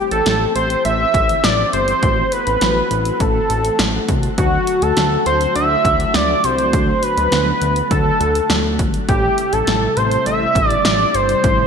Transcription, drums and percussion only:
0.11 closed hi-hat medium
0.26 snare medium
0.26 closed hi-hat medium
0.56 closed hi-hat medium
0.70 closed hi-hat soft
0.85 closed hi-hat medium
1.14 kick medium
1.14 closed hi-hat medium
1.29 closed hi-hat medium
1.44 snare loud
1.44 closed hi-hat medium
1.73 closed hi-hat medium
1.88 closed hi-hat soft
2.03 kick loud
2.03 closed hi-hat medium
2.32 closed hi-hat medium
2.47 closed hi-hat medium
2.61 snare medium
2.61 closed hi-hat medium
2.91 closed hi-hat medium
3.05 closed hi-hat soft
3.20 kick medium
3.20 closed hi-hat medium
3.50 closed hi-hat medium
3.65 closed hi-hat medium
3.79 snare loud
3.79 closed hi-hat medium
4.09 kick medium
4.09 closed hi-hat medium
4.23 closed hi-hat soft
4.38 kick loud
4.38 closed hi-hat medium
4.67 closed hi-hat medium
4.82 closed hi-hat soft
4.97 snare medium
4.97 closed hi-hat medium
5.26 closed hi-hat medium
5.41 closed hi-hat soft
5.56 closed hi-hat medium
5.85 kick medium
5.85 closed hi-hat medium
6.00 closed hi-hat medium
6.14 snare loud
6.14 closed hi-hat medium
6.44 closed hi-hat medium
6.58 closed hi-hat soft
6.73 kick loud
6.73 closed hi-hat medium
7.03 closed hi-hat medium
7.18 closed hi-hat medium
7.32 snare loud
7.32 closed hi-hat medium
7.62 closed hi-hat medium
7.76 closed hi-hat soft
7.91 kick loud
7.91 closed hi-hat medium
8.21 closed hi-hat medium
8.35 closed hi-hat medium
8.50 snare loud
8.50 closed hi-hat medium
8.79 kick medium
8.79 closed hi-hat medium
8.94 closed hi-hat soft
9.09 kick loud
9.09 closed hi-hat medium
9.38 closed hi-hat medium
9.53 closed hi-hat medium
9.67 snare medium
9.67 closed hi-hat medium
9.97 closed hi-hat medium
10.11 closed hi-hat soft
10.26 closed hi-hat medium
10.55 kick medium
10.55 closed hi-hat medium
10.71 closed hi-hat medium
10.85 snare loud
10.85 closed hi-hat medium
11.15 closed hi-hat medium
11.29 closed hi-hat soft
11.44 kick loud
11.44 closed hi-hat medium

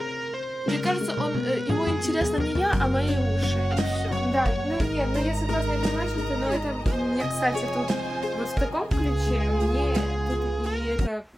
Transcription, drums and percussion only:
0.68 snare medium
0.85 snare medium
1.17 high tom medium
1.35 high tom medium
1.69 mid tom medium
1.87 mid tom medium
2.21 floor tom medium
2.38 floor tom loud
2.55 floor tom loud
2.73 kick loud
2.73 closed hi-hat medium
3.07 closed hi-hat medium
3.42 closed hi-hat medium
3.77 snare loud
3.77 closed hi-hat loud
4.12 closed hi-hat medium
4.46 kick medium
4.46 closed hi-hat soft
4.80 kick loud
4.80 closed hi-hat medium
5.14 closed hi-hat medium
5.49 closed hi-hat soft
5.83 snare loud
5.83 closed hi-hat loud
6.18 closed hi-hat medium
6.51 closed hi-hat soft
6.86 kick loud
6.86 closed hi-hat medium
7.20 closed hi-hat medium
7.54 closed hi-hat soft
7.88 snare loud
7.88 closed hi-hat loud
8.22 closed hi-hat medium
8.57 kick medium
8.57 closed hi-hat medium
8.91 kick loud
8.91 closed hi-hat medium
9.25 closed hi-hat medium
9.60 closed hi-hat medium
9.94 snare loud
9.94 closed hi-hat loud
10.30 closed hi-hat medium
10.63 closed hi-hat soft
10.98 kick loud
10.98 closed hi-hat medium

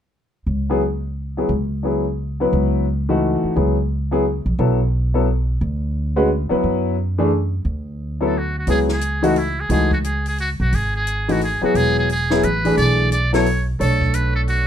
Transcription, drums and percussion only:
8.67 open hi-hat soft
8.89 snare soft
9.01 closed hi-hat soft
9.23 open hi-hat soft
9.36 open hi-hat soft
9.70 open hi-hat soft
9.91 kick soft
10.04 closed hi-hat soft
10.26 open hi-hat soft
10.38 open hi-hat soft
10.73 open hi-hat soft
11.07 closed hi-hat soft
11.29 open hi-hat soft
11.41 open hi-hat soft
11.75 open hi-hat soft
12.09 open hi-hat soft
12.30 snare soft
12.43 closed hi-hat soft
12.65 open hi-hat soft
12.78 open hi-hat soft
13.12 closed hi-hat soft
13.34 snare soft
13.34 open hi-hat soft
13.46 open hi-hat soft
13.81 open hi-hat soft
14.01 kick soft
14.14 closed hi-hat soft
14.48 open hi-hat soft

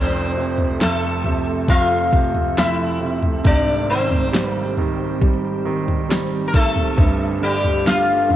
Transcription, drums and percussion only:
0.58 floor tom medium
0.81 snare loud
1.24 floor tom medium
1.68 kick loud
2.13 kick medium
2.35 floor tom medium
2.58 snare loud
3.22 floor tom medium
3.44 kick loud
3.44 floor tom loud
4.11 floor tom medium
4.35 snare loud
4.77 floor tom medium
5.22 kick loud
5.88 floor tom medium
6.11 snare loud
6.54 kick loud
6.76 floor tom medium
6.98 kick loud
6.98 floor tom loud
7.64 floor tom medium
7.87 snare loud
8.30 floor tom medium

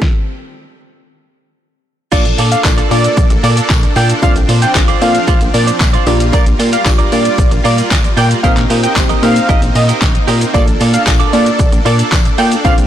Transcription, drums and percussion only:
0.02 kick loud
0.02 snare medium
2.12 kick loud
2.12 crash loud
2.12 tambourine medium
2.12 shaker medium
2.25 closed hi-hat medium
2.25 shaker medium
2.38 open hi-hat medium
2.38 shaker medium
2.52 closed hi-hat medium
2.52 shaker medium
2.64 kick loud
2.64 snare medium
2.64 clap loud
2.64 tambourine medium
2.64 shaker medium
2.78 closed hi-hat medium
2.78 shaker soft
2.91 open hi-hat medium
2.91 tambourine medium
2.91 shaker soft
3.04 closed hi-hat medium
3.04 shaker medium
3.17 kick loud
3.17 tambourine soft
3.17 shaker medium
3.30 closed hi-hat medium
3.30 shaker medium
3.44 open hi-hat medium
3.44 tambourine medium
3.44 shaker medium
3.57 closed hi-hat medium
3.57 shaker medium
3.70 kick loud
3.70 snare loud
3.70 clap loud
3.70 tambourine medium
3.70 shaker medium
3.83 closed hi-hat soft
3.83 shaker soft
3.96 open hi-hat medium
3.96 tambourine medium
3.96 shaker medium
4.10 closed hi-hat medium
4.10 shaker medium
4.23 kick loud
4.23 tambourine medium
4.23 shaker medium
4.36 closed hi-hat medium
4.36 shaker medium
4.49 open hi-hat medium
4.49 shaker medium
4.62 closed hi-hat medium
4.62 shaker medium
4.75 kick loud
4.75 snare loud
4.75 clap loud
4.75 tambourine medium
4.75 shaker medium
4.88 closed hi-hat soft
4.88 shaker medium
5.02 open hi-hat medium
5.02 tambourine medium
5.02 shaker soft
5.15 closed hi-hat medium
5.15 shaker medium
5.28 kick loud
5.28 tambourine soft
5.28 shaker medium
5.41 closed hi-hat medium
5.41 shaker medium
5.54 open hi-hat medium
5.54 tambourine medium
5.54 shaker medium
5.68 closed hi-hat medium
5.68 shaker medium
5.80 kick loud
5.80 snare loud
5.80 clap loud
5.80 tambourine medium
5.80 shaker medium
5.94 closed hi-hat soft
5.94 shaker soft
6.07 open hi-hat medium
6.07 tambourine medium
6.07 shaker medium
6.20 closed hi-hat medium
6.20 shaker medium
6.33 kick loud
6.33 tambourine medium
6.33 shaker medium
6.46 closed hi-hat medium
6.46 shaker medium
6.60 open hi-hat medium
6.60 shaker medium
6.73 closed hi-hat medium
6.73 shaker medium
6.86 kick loud
6.86 snare loud
6.86 clap loud
6.86 tambourine medium
6.86 shaker medium
6.99 closed hi-hat soft
6.99 shaker soft
7.12 open hi-hat medium
7.12 tambourine medium
7.12 shaker soft
7.25 closed hi-hat medium
7.25 shaker medium
7.38 kick loud
7.38 tambourine soft
7.38 shaker medium
7.51 closed hi-hat medium
7.51 shaker medium
7.65 open hi-hat medium
7.65 tambourine medium
7.65 shaker medium
7.78 closed hi-hat medium
7.78 shaker medium
7.91 kick loud
7.91 snare loud
7.91 clap loud
7.91 tambourine medium
7.91 shaker medium
8.04 closed hi-hat soft
8.04 shaker soft
8.17 open hi-hat medium
8.17 tambourine medium
8.17 shaker medium
8.31 closed hi-hat medium
8.31 shaker medium
8.44 kick loud
8.44 tambourine medium
8.44 shaker medium
8.57 clap medium
8.57 closed hi-hat medium
8.57 shaker medium
8.70 open hi-hat medium
8.70 tambourine soft
8.70 shaker medium
8.84 closed hi-hat medium
8.84 shaker medium
8.96 kick loud
8.96 snare loud
8.96 clap loud
8.96 tambourine medium
8.96 shaker medium
9.09 closed hi-hat soft
9.09 shaker medium
9.23 open hi-hat medium
9.23 tambourine medium
9.23 shaker soft
9.36 closed hi-hat medium
9.36 shaker medium
9.49 kick loud
9.49 tambourine soft
9.49 shaker medium
9.62 closed hi-hat medium
9.62 shaker medium
9.75 open hi-hat medium
9.75 tambourine soft
9.75 shaker medium
9.89 closed hi-hat medium
9.89 shaker medium
10.02 kick loud
10.02 snare loud
10.02 clap loud
10.02 tambourine medium
10.02 shaker medium
10.15 closed hi-hat soft
10.15 shaker soft
10.28 open hi-hat medium
10.28 tambourine medium
10.28 shaker medium
10.41 closed hi-hat medium
10.41 shaker medium
10.54 kick loud
10.54 tambourine medium
10.54 shaker medium
10.68 closed hi-hat medium
10.68 shaker medium
10.81 open hi-hat medium
10.81 tambourine soft
10.81 shaker medium
10.94 closed hi-hat medium
10.94 shaker medium
11.07 kick loud
11.07 snare medium
11.07 clap loud
11.07 tambourine medium
11.07 shaker medium
11.20 closed hi-hat medium
11.20 shaker medium
11.33 open hi-hat medium
11.33 tambourine medium
11.33 shaker soft
11.46 closed hi-hat medium
11.46 shaker medium
11.59 kick loud
11.59 tambourine soft
11.59 shaker medium
11.72 closed hi-hat medium
11.72 shaker medium
11.86 open hi-hat medium
11.86 tambourine soft
11.86 shaker medium
11.99 closed hi-hat medium
11.99 shaker medium
12.12 kick loud
12.12 snare loud
12.12 clap loud
12.12 tambourine medium
12.12 shaker medium
12.25 closed hi-hat soft
12.25 shaker soft
12.38 open hi-hat medium
12.38 tambourine medium
12.38 shaker medium
12.52 closed hi-hat medium
12.52 shaker medium
12.65 kick loud
12.65 tambourine medium
12.65 shaker medium
12.78 closed hi-hat medium
12.78 shaker medium

